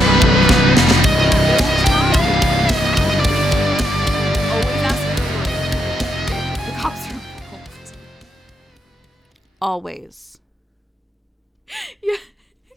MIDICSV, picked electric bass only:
0, 0, Header, 1, 2, 480
1, 0, Start_track
1, 0, Tempo, 551978
1, 908, Time_signature, 4, 2, 24, 8
1, 10303, End_track
2, 0, Start_track
2, 0, Title_t, "Picked electric bass"
2, 0, Program_c, 0, 34
2, 0, Note_on_c, 0, 24, 99
2, 175, Note_off_c, 0, 24, 0
2, 188, Note_on_c, 0, 24, 93
2, 415, Note_off_c, 0, 24, 0
2, 429, Note_on_c, 0, 24, 87
2, 656, Note_off_c, 0, 24, 0
2, 674, Note_on_c, 0, 29, 87
2, 898, Note_off_c, 0, 29, 0
2, 908, Note_on_c, 0, 24, 89
2, 1311, Note_off_c, 0, 24, 0
2, 1387, Note_on_c, 0, 24, 85
2, 1588, Note_off_c, 0, 24, 0
2, 1628, Note_on_c, 0, 24, 77
2, 1829, Note_off_c, 0, 24, 0
2, 1867, Note_on_c, 0, 24, 85
2, 2068, Note_off_c, 0, 24, 0
2, 2107, Note_on_c, 0, 24, 86
2, 2308, Note_off_c, 0, 24, 0
2, 2348, Note_on_c, 0, 24, 82
2, 2548, Note_off_c, 0, 24, 0
2, 2587, Note_on_c, 0, 30, 87
2, 2824, Note_off_c, 0, 30, 0
2, 2824, Note_on_c, 0, 31, 96
2, 3227, Note_off_c, 0, 31, 0
2, 3304, Note_on_c, 0, 31, 84
2, 3506, Note_off_c, 0, 31, 0
2, 3546, Note_on_c, 0, 31, 81
2, 3746, Note_off_c, 0, 31, 0
2, 3782, Note_on_c, 0, 31, 87
2, 3984, Note_off_c, 0, 31, 0
2, 4026, Note_on_c, 0, 31, 90
2, 4227, Note_off_c, 0, 31, 0
2, 4262, Note_on_c, 0, 31, 81
2, 4464, Note_off_c, 0, 31, 0
2, 4501, Note_on_c, 0, 29, 86
2, 4703, Note_off_c, 0, 29, 0
2, 4742, Note_on_c, 0, 29, 92
2, 5146, Note_off_c, 0, 29, 0
2, 5220, Note_on_c, 0, 29, 80
2, 5423, Note_off_c, 0, 29, 0
2, 5461, Note_on_c, 0, 29, 81
2, 5664, Note_off_c, 0, 29, 0
2, 5698, Note_on_c, 0, 29, 84
2, 5902, Note_off_c, 0, 29, 0
2, 5939, Note_on_c, 0, 29, 81
2, 6142, Note_off_c, 0, 29, 0
2, 6178, Note_on_c, 0, 29, 81
2, 6382, Note_off_c, 0, 29, 0
2, 6420, Note_on_c, 0, 29, 86
2, 6623, Note_off_c, 0, 29, 0
2, 6662, Note_on_c, 0, 29, 89
2, 7067, Note_off_c, 0, 29, 0
2, 7146, Note_on_c, 0, 29, 88
2, 7347, Note_off_c, 0, 29, 0
2, 7386, Note_on_c, 0, 29, 78
2, 7587, Note_off_c, 0, 29, 0
2, 7625, Note_on_c, 0, 29, 89
2, 7827, Note_off_c, 0, 29, 0
2, 7864, Note_on_c, 0, 29, 78
2, 8066, Note_off_c, 0, 29, 0
2, 8102, Note_on_c, 0, 29, 71
2, 8305, Note_off_c, 0, 29, 0
2, 8345, Note_on_c, 0, 29, 81
2, 8547, Note_off_c, 0, 29, 0
2, 10303, End_track
0, 0, End_of_file